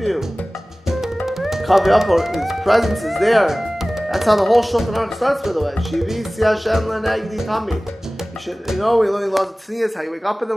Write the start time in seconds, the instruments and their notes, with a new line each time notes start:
0.05 cowbell, djembe slap
0.21 bombo rim, djembe slap, djembe tone, high conga, low conga, shekere
0.38 cowbell, djembe slap, high conga, djembe tone
0.55 bombo rim, djembe slap, shekere
0.70 bombo rim, djembe slap, djembe tone, shekere
0.86 bansuri C5, bombo low, cowbell, high conga, djembe bass, low conga, shekere
1.03 bansuri A#4, djembe slap
1.12 djembe tone
1.20 bansuri C5, bombo rim, cowbell, djembe tone, high conga
1.28 djembe slap
1.36 bansuri D#5, djembe slap, high conga
1.45 djembe tone
1.52 djembe slap, high conga, low conga, shekere
1.60 djembe tone
1.67 bansuri D#5, djembe slap, djembe tone, high conga
1.77 djembe slap
1.84 bombo rim, bombo low, djembe slap, high conga, djembe bass
1.93 djembe tone
2.01 bombo rim, cowbell, djembe slap
2.09 djembe tone
2.17 bansuri F5, bombo rim, djembe tone, shekere
2.26 djembe slap
2.34 bansuri G5, cowbell, djembe slap, high conga
2.42 djembe tone
2.50 bombo rim, djembe slap
2.58 djembe tone
2.66 bansuri F5, djembe tone, shekere
2.74 djembe slap
2.82 bansuri D#5, bombo low, cowbell, djembe slap, high conga, djembe bass, low conga, shekere
2.91 djembe tone
3.00 bansuri F5, djembe slap
3.16 bombo rim, cowbell, djembe tone, high conga
3.32 bansuri G5, djembe slap, high conga
3.47 bansuri G5, cowbell, high conga, low conga, shekere
3.52 bansuri F5
3.65 djembe slap, djembe tone, high conga
3.81 bansuri F5, bombo rim, bombo low, djembe slap, high conga, djembe bass
3.86 bansuri D#5, djembe tone
3.97 bombo rim, cowbell, djembe slap
3.99 djembe slap
4.14 bombo rim, djembe slap, djembe tone, low conga, shekere
4.21 djembe slap
4.30 cowbell, djembe slap, djembe tone, high conga
4.38 djembe slap
4.46 bombo rim, djembe slap
4.55 djembe slap
4.63 djembe slap, djembe tone, shekere
4.71 djembe tone
4.79 bombo low, cowbell, djembe slap, high conga, djembe bass, low conga, shekere
4.95 djembe slap
5.11 bombo rim, cowbell, djembe tone, high conga
5.27 djembe slap, high conga
5.44 cowbell, djembe slap, high conga, low conga, shekere
5.60 djembe slap, djembe tone, high conga, djembe bass
5.76 bombo rim, bombo low, djembe slap, high conga, djembe bass
5.85 djembe slap
5.92 bombo rim, cowbell, djembe slap
6.01 djembe bass
6.09 bombo rim, djembe tone, low conga, shekere
6.25 cowbell, djembe slap, high conga
6.41 bombo rim, djembe slap, djembe bass
6.57 djembe tone, shekere
6.65 djembe slap
6.73 bombo low, cowbell, djembe tone, high conga, djembe bass, low conga, shekere
6.89 bombo rim, djembe slap
7.06 bombo rim, cowbell, djembe tone, high conga, shekere
7.22 djembe slap, high conga
7.38 cowbell, djembe tone, low conga, shekere
7.55 djembe slap, djembe tone, high conga
7.71 bombo rim, bombo low, djembe slap, djembe tone, high conga, djembe bass
7.87 cowbell, djembe tone, shekere
8.03 high conga, djembe bass, low conga, shekere
8.19 bombo rim, cowbell, djembe slap, high conga, djembe bass, shekere
8.35 bombo rim, djembe slap, high conga
8.52 bombo rim, djembe slap
8.68 bombo low, cowbell, djembe slap, djembe bass, low conga, shekere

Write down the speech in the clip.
you, His presence is there. That's how the whole Shulchan Aruch starts, by the way. Shivi si Hashem lenagdi tamid. You should, you know, we learn laws of tznius, how you wake up in the